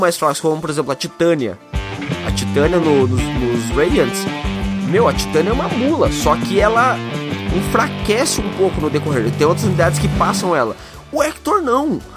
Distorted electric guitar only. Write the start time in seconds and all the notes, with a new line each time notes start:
1.74 G2 G3
1.93 muted distorted electric guitar stroke
2.09 F2 F3
2.27 G2 G3
2.63 F3 F4
2.82 G2 G3
3.00 G2
3.18 D3 D4
3.37 A#2 A#3
3.71 F3 F4
3.90 G3 G4
4.26 D3 D4
4.44 G2 G3
4.61 G2 G3
4.78 muted distorted electric guitar stroke
4.96 F2 F3
5.13 G2 G3
5.49 F3 F4
5.68 G2 G3
5.86 G2
6.03 D3 D4
6.21 A#2 A#3
6.57 F3 F4
6.75 A#2 A#3
7.10 D3 D4
7.28 G2 G3
7.47 G2 D3
7.52 G3
10.13 G2 D3 G3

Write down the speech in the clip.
mais fracos, como por exemplo a Titânia. A Titânia no- nos, nos Radiants, meu, a Titânia é uma mula, só que ela enfraquece um pouco no decorrer. Tem outras unidades que passam ela. O Hector não.